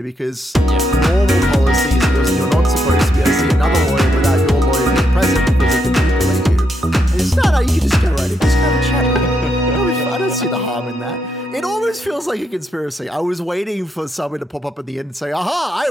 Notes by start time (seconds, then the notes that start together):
0.55 B1 B3 C#4 D#4 F#4 A#4 A#5 D#6, muted clean electric guitar stroke, kick, closed hi-hat, cabasa, shaker
0.68 muted clean electric guitar stroke, closed hi-hat, high woodblock
0.80 muted clean electric guitar stroke, open hi-hat, cabasa, shaker
0.92 B1 C#4 D#4 F#4 A#4, cabasa, high woodblock, shaker
1.04 kick, clap, closed hi-hat, cabasa, shaker
1.29 F#2 C#4 D#4 F#4 A#4, muted clean electric guitar stroke, open hi-hat, cabasa, shaker
1.42 F#1 B3 D#4 F#4 A#4, closed hi-hat, cabasa, shaker
1.53 B1, kick, closed hi-hat, cabasa, shaker
1.66 F#2 B3 C#4 D#4 F#4 A#4, closed hi-hat, high woodblock
1.78 open hi-hat, cabasa, shaker
1.91 B1, closed hi-hat, cabasa, shaker
2.02 B3 C#4 D#4 F#4 A#4, kick, clap, closed hi-hat, cabasa, shaker
2.15 closed hi-hat
2.27 F#2, open hi-hat, cabasa, shaker
2.41 cabasa, shaker
2.51 E2 B3 D#4 F#4 G#4 F#5, muted clean electric guitar stroke, kick, closed hi-hat, cabasa, shaker
2.65 closed hi-hat, high woodblock
2.76 muted clean electric guitar stroke, open hi-hat, cabasa, shaker
2.89 E2 B3 D#4 F#4 G#4, cabasa, high woodblock, shaker
3.01 kick, clap, closed hi-hat, cabasa, shaker
3.14 open hi-hat
3.25 F#2 A#3 C#4 E4 F#4 G#4 A#4 E6, open hi-hat, cabasa, shaker
3.39 E2, closed hi-hat, cabasa, shaker
3.50 kick, closed hi-hat, cabasa, shaker
3.63 A#3 C#4 E4 F#4 G#4 A#4, closed hi-hat, high woodblock
3.75 E2, open hi-hat, cabasa, shaker
3.88 C#2, closed hi-hat, cabasa, shaker
3.99 F#2 A#3 C#4 E4 F#4 G#4 A#4, kick, clap, closed hi-hat, cabasa, shaker
4.13 closed hi-hat
4.24 F#2, open hi-hat, cabasa, shaker
4.38 cabasa, shaker
4.48 B1 B3 C#4 D#4 F#4 A#4 A#5 D#6, muted clean electric guitar stroke, kick, closed hi-hat, cabasa, shaker
4.61 muted clean electric guitar stroke, closed hi-hat, high woodblock
4.73 muted clean electric guitar stroke, open hi-hat, cabasa, shaker
4.86 B1 C#4 D#4 F#4 A#4, cabasa, high woodblock, shaker
4.97 kick, clap, closed hi-hat, cabasa, shaker
5.22 F#2 C#4 D#4 F#4 A#4, muted clean electric guitar stroke, open hi-hat, cabasa, shaker
5.35 F#1 B3 D#4 F#4 A#4, closed hi-hat, cabasa, shaker
5.47 B1, kick, closed hi-hat, cabasa, shaker
5.60 F#2 B3 C#4 D#4 F#4 A#4, closed hi-hat, high woodblock
5.71 open hi-hat, cabasa, shaker
5.84 B1, closed hi-hat, cabasa, shaker
5.96 B3 C#4 D#4 F#4 A#4, kick, clap, closed hi-hat, cabasa, shaker
6.09 closed hi-hat
6.21 F#2, open hi-hat, cabasa, shaker
6.34 cabasa, shaker
6.45 E2, kick, closed hi-hat, cabasa
6.59 closed hi-hat, high woodblock
6.70 open hi-hat, cabasa
6.83 E2, cabasa, high woodblock
6.94 kick, clap, closed hi-hat, cabasa
7.07 open hi-hat
7.19 F#2, open hi-hat, cabasa
7.32 E2, closed hi-hat, cabasa
7.44 kick, closed hi-hat, cabasa
7.57 closed hi-hat, high woodblock
7.68 E2, open hi-hat, cabasa
7.81 C#2, closed hi-hat, cabasa
7.92 F#2, kick, clap, closed hi-hat, cabasa
8.06 closed hi-hat
8.18 F#2, open hi-hat, cabasa
8.31 cabasa
8.40 B1 B3 C#4 D#4 F#4 A#4 A#5 D#6, kick, crash
9.16 cross-stick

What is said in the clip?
because Yeah. normal policy is that you're, you're not supposed to be able to see another lawyer without your lawyer being present because they can manipulate you." And he's, "No, no, you can just go right in, just go have a chat with him. I don't see the harm in that." It almost feels like a conspiracy. I was waiting for someone to pop up at the end and say, "Aha, I